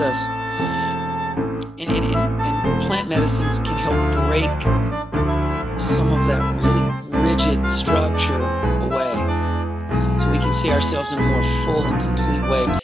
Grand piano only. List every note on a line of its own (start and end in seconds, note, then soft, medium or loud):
0.00 0.54 A1 medium
0.00 0.54 A2 medium
0.00 0.53 E3 medium
0.00 0.53 A3 medium
0.00 0.54 C4 medium
0.00 0.55 A4 medium
0.57 1.32 E1 medium
0.57 1.32 E2 medium
0.57 1.31 E3 medium
0.57 1.32 A3 medium
0.57 1.32 C4 medium
0.57 1.33 A4 medium
1.37 1.58 A1 medium
1.37 1.58 A2 medium
1.37 1.58 E3 medium
1.37 1.58 A3 medium
1.37 1.58 C4 medium
1.37 1.58 A4 medium
1.86 2.60 A1 medium
1.86 2.60 A2 medium
1.86 2.59 E3 medium
1.86 2.60 B3 medium
1.86 2.61 C4 medium
1.86 2.61 A4 medium
2.64 2.85 E1 medium
2.64 2.85 E2 medium
2.64 2.85 E3 medium
2.64 2.85 B3 medium
2.64 2.85 C4 medium
2.64 2.85 A4 medium
3.12 3.85 A1 medium
3.12 3.86 A2 medium
3.12 3.85 E3 medium
3.12 3.85 B3 medium
3.12 3.86 C4 medium
3.17 3.87 A4 medium
3.89 4.61 D2 medium
3.89 4.61 D3 medium
3.89 4.60 F3 medium
3.89 4.61 D4 medium
3.89 4.61 E4 medium
3.89 4.62 A4 medium
4.65 4.85 A1 medium
4.65 4.85 A2 medium
4.65 4.85 F3 medium
4.65 4.85 D4 medium
4.65 4.85 E4 medium
4.65 4.85 A4 medium
5.12 5.84 D2 medium
5.12 5.84 D3 medium
5.12 5.83 F3 medium
5.12 5.84 D4 medium
5.12 5.85 E4 medium
5.12 5.85 A4 medium
5.71 5.76 A1 medium
5.76 5.82 A#1 medium
5.83 5.89 B1 medium
5.83 6.58 E3 medium
5.88 6.59 C2 medium
5.88 6.59 C3 medium
5.88 6.59 A3 medium
5.88 6.59 C4 medium
5.88 6.60 A4 medium
6.64 6.84 C2 medium
6.64 6.84 C3 medium
6.64 6.84 E3 medium
6.64 6.84 A3 medium
6.64 6.84 C4 medium
6.64 6.84 A4 medium
7.12 7.84 C2 medium
7.12 7.84 C3 medium
7.12 7.83 E3 medium
7.12 7.84 A3 medium
7.12 7.84 C4 medium
7.12 7.85 A4 medium
7.86 8.58 E2 medium
7.86 8.59 E3 loud
7.86 8.58 G#3 medium
7.86 8.59 B3 medium
7.86 8.60 G#4 medium
8.62 8.84 B1 medium
8.62 8.84 B2 medium
8.62 8.84 E3 medium
8.62 8.84 G#3 medium
8.62 8.83 B3 medium
8.62 8.84 G#4 medium
9.11 9.86 E2 medium
9.11 9.13 E3 medium
9.11 9.86 E3 medium
9.11 9.85 G#3 medium
9.11 9.86 B3 medium
9.11 9.87 G#4 medium
9.89 10.63 B1 medium
9.89 10.62 B2 medium
9.89 10.61 E3 medium
9.89 10.62 G#3 medium
9.89 10.63 B3 medium
9.93 10.64 G#4 medium
10.67 10.88 E2 medium
10.67 10.88 E3 medium
10.67 10.88 G#3 medium
10.67 10.88 B3 medium
10.67 10.88 G#4 medium
11.15 11.88 B1 medium
11.15 11.88 B2 medium
11.15 11.87 E3 medium
11.15 11.88 G#3 medium
11.15 11.88 B3 medium
11.15 11.89 G#4 medium
11.74 11.79 G#1 soft
11.80 11.85 A1 medium
11.85 11.91 A#1 medium
11.89 12.62 B1 medium
11.89 12.63 B2 medium
11.89 12.62 D3 medium
11.89 12.62 F3 medium
11.89 12.63 B3 medium
11.93 12.64 F4 medium
12.66 12.79 F1 medium
12.66 12.79 F2 medium
12.66 12.79 D3 medium
12.66 12.79 F3 medium
12.66 12.79 B3 medium
12.66 12.79 F4 medium